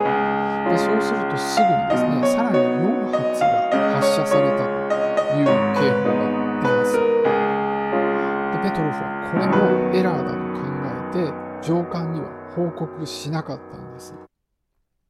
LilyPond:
<<
  \new Staff \with { instrumentName = "Grand piano" } { \time 3/4 \key b \lydian \tempo 4 = 95 gis'2~ gis'8 eis''8 | dis''8 cis''8 cis''4 dis''8 eis''8 | dis''8 cis''8 cis''4 dis''8 dis''8 | cis''8 b'4. b'8 ais'8 |
gis'2~ gis'8 r8 | b'2.~ | b'2. | }
  \new Staff \with { instrumentName = "Grand piano" } { \clef bass \time 3/4 \key b \lydian cis,4 <gis cis' eis'>2 | <b,, b,>4 <b dis' fis'>2 | <cis, cis>4 <gis cis' eis'>2 | <gis,, gis,>4 <gis b dis'>2 |
cis,4 <gis cis' eis'>2 | <b,, fis, dis fis b fis'>2.~ | <b,, fis, dis fis b fis'>2. | }
>>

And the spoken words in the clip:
で、そうするとすぐにですね、さらに4発が発射されたと いう警報が出ます。で、ペトロフはこれもエラーだと考えて、上官には報告しなかったんです。